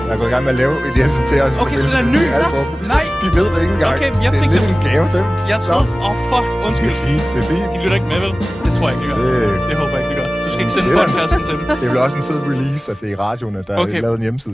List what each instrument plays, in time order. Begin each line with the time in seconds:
Already playing: fingered electric bass C2, grand piano A#2 A#3 D4 F4 D5 A5, tonewheel organ F3 A#3 D4 F4, horn section A4
0.18 horn section C5, closed hi-hat
0.57 horn section C5, closed hi-hat
0.95 fingered electric bass C2, grand piano C3 A#3 C4 E4 G4 C5, tonewheel organ E3 A#3 C4 G4, horn section E4 G4 A#4, kick, closed hi-hat
1.36 horn section A4, closed hi-hat
1.75 fingered electric bass D2, horn section C5, closed hi-hat
2.14 horn section A#4, snare, closed hi-hat
2.54 snare, closed hi-hat
2.94 horn section D5, kick, closed hi-hat
3.32 fingered electric bass F1, grand piano F3 C4 D#4 F4 C5, tonewheel organ F3 C4 D#4 G4, horn section D#4 A4 C5, kick, closed hi-hat
3.41 tonewheel organ C5
3.73 horn section A#4, closed hi-hat
4.13 fingered electric bass G1, horn section A4, closed hi-hat
4.53 horn section C4 D#4 A4, snare, closed hi-hat
4.95 closed hi-hat
5.37 closed hi-hat
5.77 fingered electric bass A#1, grand piano A#2 A#3 D4 F4 D5 A5, tonewheel organ F3 A#3 D4 A#4, horn section D4 F4 A#4, kick, closed hi-hat
6.23 closed hi-hat
6.68 fingered electric bass C2, closed hi-hat
7.17 snare
7.41 snare
7.62 grand piano F5
7.88 mid tom
8.12 grand piano C6, floor tom
8.40 snare
8.61 tonewheel organ F3 A#3 D4, grand piano A#3 D4 F4
8.65 fingered electric bass A#1, grand piano A#1 A4 D5, tonewheel organ A4, horn section D5, kick, crash
10.80 snare
11.07 snare
11.31 kick